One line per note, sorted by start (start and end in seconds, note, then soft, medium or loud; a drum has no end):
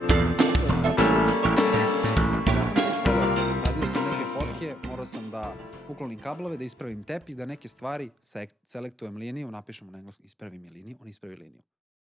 0.00 1.00 F3 medium
0.00 1.00 C4 medium
0.00 1.00 D4 medium
0.00 0.99 A4 medium
0.09 0.30 E2 medium
0.09 0.23 C4 medium
0.09 0.24 F4 medium
0.09 0.24 A4 medium
0.09 0.24 D5 medium
0.09 kick medium
0.09 closed hi-hat medium
0.25 muted clean electric guitar stroke soft
0.39 0.53 C4 medium
0.39 0.53 F4 medium
0.39 0.54 A4 medium
0.39 0.54 D5 medium
0.39 snare loud
0.39 clap loud
0.39 closed hi-hat medium
0.55 muted clean electric guitar stroke soft
0.55 kick medium
0.69 0.89 E1 medium
0.69 muted clean electric guitar stroke soft
0.69 closed hi-hat medium
0.84 0.95 C4 soft
0.84 0.94 F4 medium
0.84 0.94 A4 medium
0.84 0.94 E5 medium
0.97 1.30 A1 loud
0.97 1.50 G3 medium
0.97 1.12 A#3 medium
0.97 1.50 A#3 medium
0.97 1.50 C#4 medium
0.97 1.13 E4 medium
0.97 1.13 G4 medium
0.97 1.50 A4 medium
0.97 1.12 C#5 medium
0.97 closed hi-hat loud
1.14 muted clean electric guitar stroke soft
1.27 muted clean electric guitar stroke soft
1.27 closed hi-hat medium
1.43 1.54 A1 medium
1.43 1.54 A#3 medium
1.43 1.54 E4 medium
1.43 1.53 G4 medium
1.43 1.53 C#5 medium
1.57 2.60 G3 medium
1.57 2.61 A#3 medium
1.57 2.61 C#4 medium
1.57 2.61 A4 medium
1.57 muted clean electric guitar stroke soft
1.57 snare loud
1.57 clap medium
1.57 closed hi-hat medium
1.73 1.83 A2 loud
1.73 1.86 A#3 medium
1.73 1.86 E4 medium
1.73 1.86 G4 medium
1.73 1.85 C#5 medium
1.87 muted clean electric guitar stroke soft
1.87 open hi-hat medium
2.03 2.13 A2 medium
2.03 muted clean electric guitar stroke soft
2.03 snare soft
2.17 2.37 A1 medium
2.17 kick medium
2.17 closed hi-hat medium
2.33 muted clean electric guitar stroke soft
2.47 2.67 A#1 medium
2.47 2.61 A#3 medium
2.47 2.61 E4 medium
2.47 2.61 G4 medium
2.47 2.62 C#5 medium
2.47 kick medium
2.47 closed hi-hat medium
2.63 muted clean electric guitar stroke soft
2.76 2.90 A#3 loud
2.76 2.91 E4 medium
2.76 2.91 G4 loud
2.76 2.91 C#5 loud
2.76 3.31 F5 medium
2.76 snare loud
2.76 clap loud
2.76 closed hi-hat medium
2.92 muted clean electric guitar stroke soft
3.05 3.58 C2 medium
3.05 3.83 G3 medium
3.05 3.83 C4 medium
3.05 3.84 F4 medium
3.05 3.84 A#4 medium
3.05 muted clean electric guitar stroke soft
3.05 kick loud
3.05 closed hi-hat medium
3.22 3.32 A#3 medium
3.22 3.32 F4 medium
3.22 3.32 G4 medium
3.22 3.31 D5 medium
3.36 3.50 A#3 medium
3.36 3.50 F4 medium
3.36 3.50 G4 loud
3.36 3.51 C5 loud
3.36 closed hi-hat medium
3.52 muted clean electric guitar stroke soft
3.65 muted clean electric guitar stroke soft
3.65 kick loud
3.65 closed hi-hat medium
3.82 3.91 C2 medium
3.82 3.92 A#3 medium
3.82 3.91 F4 medium
3.82 3.91 G4 medium
3.82 3.91 C5 medium
3.94 4.98 G3 medium
3.94 4.98 C4 medium
3.94 4.98 F4 medium
3.94 4.99 A#4 loud
3.94 muted clean electric guitar stroke soft
3.94 snare loud
3.94 clap medium
3.94 closed hi-hat medium
4.11 4.21 C3 loud
4.11 4.23 A#3 medium
4.11 4.24 F4 medium
4.11 4.24 G4 medium
4.11 4.23 C5 medium
4.24 muted clean electric guitar stroke soft
4.24 open hi-hat medium
4.40 4.50 A#2 medium
4.40 muted clean electric guitar stroke soft
4.40 kick medium
4.40 snare soft
4.54 closed hi-hat medium
4.70 muted clean electric guitar stroke soft
4.83 5.04 C2 medium
4.83 4.98 A#3 medium
4.83 4.98 F4 medium
4.83 4.98 G4 medium
4.83 4.98 C5 loud
4.83 kick medium
4.83 closed hi-hat medium
4.99 muted clean electric guitar stroke soft
5.12 5.27 A#3 medium
5.12 5.27 F4 medium
5.12 5.28 G4 loud
5.12 5.28 C5 medium
5.12 snare loud
5.12 clap medium
5.12 closed hi-hat medium
5.29 muted clean electric guitar stroke soft
5.43 5.64 F1 loud
5.43 6.21 G3 medium
5.43 6.21 E4 medium
5.43 6.21 F4 medium
5.43 6.21 A4 loud
5.43 muted clean electric guitar stroke soft
5.43 kick loud
5.43 closed hi-hat medium
5.59 5.69 A3 medium
5.59 5.69 E4 soft
5.59 5.69 G4 medium
5.59 5.68 D5 medium
5.73 6.04 F1 loud
5.73 5.87 A3 medium
5.73 5.87 E4 medium
5.73 5.87 G4 medium
5.73 5.87 C5 medium
5.73 closed hi-hat loud
5.89 muted clean electric guitar stroke medium
6.02 muted clean electric guitar stroke soft
6.02 closed hi-hat medium
6.18 6.28 C2 medium
6.18 6.29 A3 medium
6.18 6.28 E4 medium
6.18 6.28 G4 medium
6.18 6.28 C5 medium
6.31 7.35 G3 medium
6.31 7.35 E4 medium
6.31 7.36 F4 medium
6.31 7.36 A4 medium
6.31 muted clean electric guitar stroke soft
6.31 snare loud
6.31 clap medium
6.31 closed hi-hat medium
6.47 6.57 F2 medium
6.47 6.60 A3 medium
6.47 6.60 E4 medium
6.47 6.60 G4 medium
6.47 6.60 C5 medium
6.62 muted clean electric guitar stroke soft
6.62 open hi-hat medium
6.77 6.87 G2 medium
6.77 muted clean electric guitar stroke soft
6.77 snare soft
6.91 kick medium
6.91 closed hi-hat medium
7.07 7.16 F2 loud
7.07 muted clean electric guitar stroke soft
7.20 7.35 A3 medium
7.20 7.35 E4 medium
7.20 7.36 G4 medium
7.20 7.36 C5 medium
7.20 kick medium
7.20 closed hi-hat medium
7.36 7.46 F2 medium
7.36 muted clean electric guitar stroke soft
7.50 7.62 A1 loud
7.50 8.02 G3 medium
7.50 8.03 C#4 medium
7.50 8.03 E4 medium
7.50 8.03 A4 medium
7.50 muted clean electric guitar stroke soft
7.50 snare medium
7.50 clap loud
7.66 7.80 G1 medium
7.66 muted clean electric guitar stroke soft
7.79 7.91 A1 medium
7.79 7.94 A3 medium
7.79 7.94 E4 medium
7.79 7.95 G4 medium
7.79 7.94 C#5 loud
7.79 mid tom medium
7.95 8.05 E1 medium
7.95 muted clean electric guitar stroke soft
7.95 floor tom medium